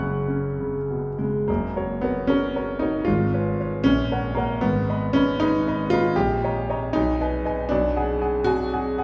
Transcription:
Already playing: F#1 F#2 F#5 C#6 F#6
0.00 C#3
0.28 C#4
0.60 C#3
0.90 B2
1.18 C#3 G#3
1.48 F#1 F#2 A#3
1.76 F#4 A#4 C#5
2.01 B3 F#4 A#4 C#5
2.27 C#4 F#4 A#4 C#5
2.56 F#4 A#4 C#5
2.79 D#4 F#4 A#4 C#5
3.05 G#1 F4
3.34 B4 C#5
3.60 B4 C#5
3.84 A#1 C#4
4.12 A#4 C#5 F#5
4.35 A#3 A#4 C#5 F#5
4.61 G#1 B3
4.89 B4 D#5 B5
5.13 C#4 B4 D#5 B5
5.40 D#4 B4 D#5 B5
5.67 B4 D#5 B5
5.90 F4 B4 D#5 B5
6.16 A#1 G4
6.44 C#5 D#5 A#5
6.70 C#5 D#5 A#5
6.93 B1 D#4
7.21 B4 D#5 G#5
7.45 B4 D#5 G#5
7.69 B1 D4
7.96 G#4 F#5 G#5
8.21 G#4 F#5 G#5
8.44 F#4 G#4 F#5 G#5
8.73 G#4 F#5 G#5
8.98 G#4 F#5 G#5

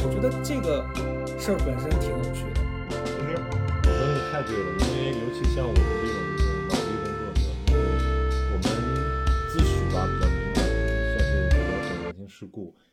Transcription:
Already playing: D4 A#4
0.00 C2 C3 G3 C4 E4 G4 C5, kick
0.31 closed hi-hat
0.63 closed hi-hat
0.95 C2 C4 D4 G4, cross-stick, closed hi-hat
0.99 E4 C5
1.27 closed hi-hat
1.44 A#4 G5
1.59 E1 G4 E5, kick, closed hi-hat
1.76 E4 C5
1.90 F1 A3 C4 F4 G#4 C5, kick, closed hi-hat
1.99 A4
2.23 closed hi-hat
2.56 kick, closed hi-hat
2.87 F1 C4 F4 A4, snare
2.91 D5
3.05 snare
3.20 high tom
3.37 mid tom
3.51 C#2 A4, mid tom
3.68 floor tom
3.82 D2 D3 D4 E4 A4 C5, kick, crash
3.90 F4
4.15 ride, tambourine
4.47 ride, tambourine
4.51 G4
4.79 D2 D4 E4 A4 C5, snare, ride, tambourine
4.83 F4
5.13 ride
5.44 C#2, kick, ride, tambourine
5.75 D2 D3 A#3 F4 G4 G#4, kick, ride
5.86 A4
6.06 ride, tambourine
6.38 kick, ride, tambourine
6.70 D2 A#3 F4 G4, snare, ride, tambourine
6.75 A4
7.05 ride
7.35 B1, kick, ride, tambourine
7.67 C2 C3 A#3 D4 D#4, kick, ride
7.71 A4
7.76 E4
7.99 ride, tambourine
8.30 ride, tambourine
8.62 C2 A#3 D4 E4, snare, ride, tambourine
8.67 A4
8.96 ride
9.27 E1, kick, ride, tambourine
9.58 F1 A#3 D#4 F4 G4, kick, ride
9.64 G4
9.90 ride, tambourine
9.96 A4
10.21 kick, ride, tambourine
10.26 A#4
10.54 A1 A2 C#4 E4 G4 G#4, snare, ride, tambourine
10.58 C#5
10.64 A4
10.88 ride
11.18 C#2, kick, ride, tambourine
11.51 D2 D3 A3 C4 D4 E4 F4 A4 C5 D5, kick, ride
11.60 F4
11.83 ride, tambourine

